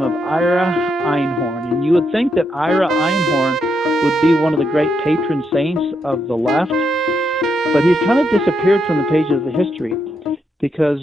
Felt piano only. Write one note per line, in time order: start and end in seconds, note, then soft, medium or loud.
0.03 0.24 D#4 medium
0.41 0.61 F4 medium
0.76 0.96 F4 medium
1.00 1.20 G4 medium
1.37 1.57 F4 medium
1.71 1.91 F4 medium
1.94 2.15 D#4 medium
2.33 2.52 F4 medium
2.67 2.87 D#4 medium
2.90 3.10 D#4 medium
3.27 3.47 F4 medium
3.62 3.82 F4 medium
3.85 4.05 D#4 medium
4.23 4.43 F4 medium
4.57 4.77 F4 medium
4.81 5.01 G4 medium
5.18 5.38 F4 medium
5.52 5.72 F4 medium
5.76 5.96 D#4 medium
6.12 6.32 F4 medium
6.46 6.66 D#4 medium
6.70 6.90 D#4 medium
7.07 7.28 F4 medium
7.41 7.62 F4 medium
7.65 7.85 D#4 medium
8.01 8.22 F4 medium
8.35 8.56 F4 medium
8.59 8.80 G4 medium
8.96 9.17 F4 soft
9.30 9.51 F4 medium
9.54 9.75 D#4 medium
9.91 10.12 F4 medium
10.25 10.36 D#4 medium